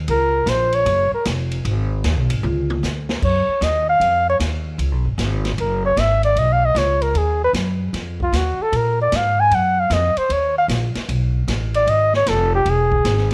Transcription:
0.08 C#2 A#4, ride
0.46 A#1 C5, snare, hi-hat pedal, ride
0.72 C#5, ride
0.86 F#1, ride
1.12 A#4, muted upright bass stroke
1.25 F1, snare, hi-hat pedal, ride
1.51 ride
1.65 G#1, ride
2.04 D#2, snare, hi-hat pedal, ride
2.16 B1
2.30 G#1, ride
2.43 C#2, high tom
2.70 high tom
2.83 D2, snare, hi-hat pedal
3.09 snare
3.22 F#2 C#5, kick, crash
3.48 muted upright bass stroke
3.61 D#2 D#5, snare, hi-hat pedal, ride
3.89 F5
4.00 F2, ride
4.29 C#5
4.40 D#2, snare, hi-hat pedal, ride
4.78 C#2, ride
4.91 B1
5.05 G#1
5.18 G#1, snare, hi-hat pedal, ride
5.45 snare, ride
5.58 F#1 A#4, ride
5.86 C#5
5.96 G#1 E5, snare, hi-hat pedal, ride
6.23 D5, ride
6.36 B1 D#5, ride
6.52 F5
6.65 D#5
6.75 C#2 C#5, snare, hi-hat pedal, ride
7.02 A#4, ride
7.14 D#2 G#4, ride
7.44 B4
7.53 F#2, snare, hi-hat pedal, ride
7.93 F2, snare, ride
8.20 F4, kick
8.32 D#2 F#4, snare, hi-hat pedal, ride
8.59 A4, muted upright bass stroke
8.72 A#2, ride
8.76 A#4
9.02 D5
9.12 G#2, snare, hi-hat pedal, ride
9.16 F5
9.40 G#5
9.51 F#2, ride
9.55 F#5
9.80 F5
9.90 F2 D#5, snare, hi-hat pedal, ride
10.16 C5, muted upright bass stroke, ride
10.29 D#2 C#5, ride
10.58 F5
10.68 A#1, snare, hi-hat pedal, ride
10.95 muted upright bass stroke, snare, ride
11.09 B1, ride
11.48 A1, snare, hi-hat pedal, ride
11.74 D5, ride
11.87 G#1 D#5, ride
12.13 C#5, snare
12.26 F1 A4, snare, hi-hat pedal, ride
12.55 G4
12.65 E1, ride
12.70 G#4
12.92 kick
13.05 G#1, snare, hi-hat pedal, ride
13.18 snare

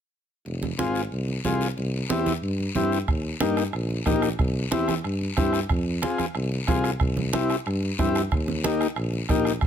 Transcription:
0.46 F1, high conga, long guiro
0.63 high conga
0.78 G#1 C4 F4 G#4, high conga, short guiro
0.95 short guiro
1.12 C2, long guiro
1.28 high conga
1.45 C2 C4 F4 G#4, high conga, short guiro
1.61 short guiro
1.77 C2, high conga, long guiro
2.09 E2 C4 E4 G4, high conga, short guiro
2.26 high conga, short guiro
2.42 G2, long guiro
2.59 high conga
2.75 G2 C4 E4 G4, high conga, short guiro
2.92 short guiro
3.08 D#2, bombo low, bombo rim, high conga, long guiro
3.40 G2 A#3 D#4 G4, bombo rim, high conga, short guiro
3.57 bombo rim, short guiro
3.73 A#1, bombo rim, long guiro
3.90 high conga
4.06 A#1 A#3 D#4 G4, bombo low, bombo rim, high conga, short guiro
4.22 bombo rim, short guiro
4.39 C2, bombo low, bombo rim, high conga, long guiro
4.71 E2 C4 E4 G4, bombo rim, high conga, short guiro
4.88 bombo rim, high conga, short guiro
5.04 G2, bombo rim, long guiro
5.21 high conga
5.37 G2 C4 E4 G4, bombo low, bombo rim, high conga, short guiro
5.53 bombo rim, short guiro
5.69 F2, bombo low, bombo rim, high conga, long guiro
6.02 C4 F4 G#4, bombo rim, high conga, short guiro
6.18 bombo rim, high conga, short guiro
6.35 C2, bombo rim, long guiro
6.52 high conga
6.67 C2 C4 F4 G#4, bombo low, bombo rim, high conga, short guiro
6.84 bombo rim, short guiro
7.00 C2, bombo low, bombo rim, high conga, long guiro
7.17 high conga
7.33 C4 E4 G4, bombo rim, high conga, short guiro
7.50 bombo rim, short guiro
7.66 G2, bombo rim, long guiro
7.82 high conga
7.99 G2 C4 E4 G4, bombo low, bombo rim, high conga, short guiro
8.15 bombo rim, short guiro
8.31 D#2, bombo low, bombo rim, high conga, long guiro
8.48 high conga
8.64 A#3 D#4 G4, bombo rim, high conga, short guiro
8.81 bombo rim, short guiro
8.96 A#1, bombo rim, long guiro
9.13 high conga
9.29 A#1 A#3 D#4 G4, bombo low, bombo rim, high conga, short guiro
9.45 bombo rim, short guiro
9.61 C2, bombo low, bombo rim, high conga, long guiro

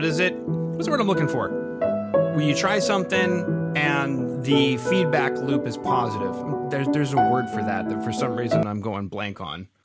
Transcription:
Already playing: A2 A3 B3 E4 A4 B4
0.10 B3
0.47 E3
0.82 A3
1.13 E4 B4
1.50 B3
1.81 G#2 E5
2.14 E3 C#5
2.49 E4
2.81 B3
3.13 G#2 B4
3.48 E3
3.84 E4
4.18 B3
4.51 B2 A4
4.85 B3 B4
5.17 F#4
5.51 D4
5.85 F#3 F#5 B5
5.90 D6
6.18 B3
6.52 F#4
6.86 D4
7.17 A2 F#5
7.53 A3
7.86 E4
8.17 B3
8.51 E3 E5

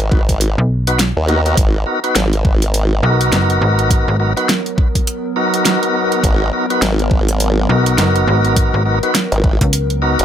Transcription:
Already playing: G#1
0.12 kick
0.29 kick, closed hi-hat
0.41 closed hi-hat
0.58 B1
0.87 B3 D#4 F#4 B4, closed hi-hat
0.99 snare, closed hi-hat
1.17 D#2
1.28 B3 D#4 F#4 A#4, closed hi-hat
1.46 B3 D#4 F#4 A#4, closed hi-hat
1.57 G#1 F#3 B3 A#4, kick, closed hi-hat
1.86 B3 D#4 F#4 A#4
2.04 B3 D#4 F#4 B4, closed hi-hat
2.15 G#1, snare, closed hi-hat
2.33 closed hi-hat
2.45 kick
2.62 closed hi-hat
2.74 closed hi-hat
3.03 B1 B3 D#4 F#4 A#4
3.21 closed hi-hat
3.32 F#1, snare, closed hi-hat
3.50 closed hi-hat
3.61 G#1
3.79 closed hi-hat
3.91 kick, closed hi-hat
4.08 G#1
4.20 B3 D#4 F#4 A#4
4.37 B3 D#4 F#4 B4, closed hi-hat
4.49 snare, closed hi-hat
4.66 closed hi-hat
4.78 kick
4.95 kick, closed hi-hat
5.07 closed hi-hat
5.36 B3 D#4 F#4 A#4
5.54 closed hi-hat
5.65 snare, closed hi-hat
5.83 closed hi-hat
6.12 closed hi-hat
6.24 G#1, kick, closed hi-hat
6.53 B3 D#4 F#4 A#4
6.70 B3 D#4 F#4 B4, closed hi-hat
6.82 G#1, snare, closed hi-hat
6.99 closed hi-hat
7.11 kick
7.29 closed hi-hat
7.40 closed hi-hat
7.69 B1 B3 D#4 F#4 A#4
7.86 closed hi-hat
7.98 F#1, snare, closed hi-hat
8.16 closed hi-hat
8.27 G#1
8.45 closed hi-hat
8.56 kick, closed hi-hat
8.74 G#1
8.86 B3 D#4 F#4 A#4
9.03 B3 D#4 F#4 B4, closed hi-hat
9.15 snare, closed hi-hat
9.32 G#1, closed hi-hat
9.44 kick
9.61 C#2, kick, closed hi-hat
9.73 closed hi-hat
9.90 closed hi-hat
10.02 B3 D#4 F#4 A#4
10.19 F#1, closed hi-hat

